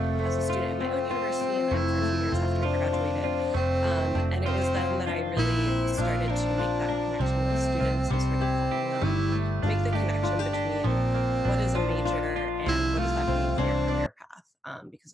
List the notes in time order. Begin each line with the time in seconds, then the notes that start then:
Already playing: F1 F2 A3 C4
0.19 A3 C4
0.49 F4
0.80 A3 C4
1.11 F4
1.41 C4
1.71 F1 F2 A3 E4
2.01 A3
2.32 F1 C4 F4
2.63 F3 D4 F4
2.93 C4 F4
3.24 C4 F4
3.54 F1 F2 A3 C4
3.85 A3
4.15 F1 C4 D4
4.46 F3 C4 F4
4.76 C4 F4
5.06 D4 F4
5.37 A#1 A#2 F3 E4
5.67 C4
5.97 A#1 D4 F4
6.28 F3 D4 A#4
6.58 D4 F4
6.89 D4 A#4
7.19 C2 C3 F3 C4
7.50 A3 C4
7.80 C2 C4 F4
8.10 C2 C3 G3 C4
8.41 E4 G4
8.71 E4 G4
9.01 G1 G3 A3 E4
9.32 A3
9.62 G1 D4 F4
9.93 A3 D4 G4
10.23 D4 F4
10.39 G4
10.53 D4 G4
10.84 A#1 A#2 F3 C4
11.14 A#3
11.45 A#1 D4
11.75 F3 D4 F4
12.05 D4 F4
12.36 D4 F4
12.66 C2 C3 F3 E4
12.97 A3 F4
13.27 C2 C4
13.58 C2 E3 C4 D4
13.88 D4 D5